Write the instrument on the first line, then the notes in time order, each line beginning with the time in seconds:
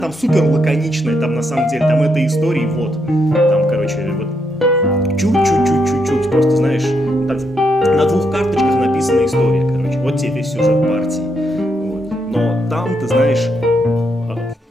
hollow-body jazz guitar
Already playing: F3 D4 G4 C5
0.28 D#3 A#3 A#4 D#5
1.06 A#3
1.57 F5
1.80 D#3 D#5
2.32 A#4
2.57 F3
3.08 D#3
3.31 D3 F3 F4 C5
3.85 F4
4.08 F3
4.61 B4
4.82 G2 B3 F4
5.34 G4
5.58 B3
6.08 G#4
6.32 C3 C4 D#4 A#4
6.84 G#4
7.07 C4
7.57 G4
7.81 G2 A#4
8.34 G#4
8.56 C4 G4
9.09 A#4
9.33 C3 A#4
9.85 D4
10.07 D3
10.59 D#3 C5
10.82 F3 C4 D#4
11.36 D#4
11.58 G3
12.11 A3
12.34 A#2 F3 D4 F4
12.86 A4
13.10 A#2 C5
13.63 A#4
13.85 A#2
14.37 F4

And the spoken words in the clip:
там супер лаконичная, там на самом деле, там этой истории вот, там, короче, вот чуть-чуть-чуть-чуть-чуть, просто знаешь, там на двух карточках написана история, короче, вот тебе весь сюжет партии. Вот. Но там, ты знаешь, а,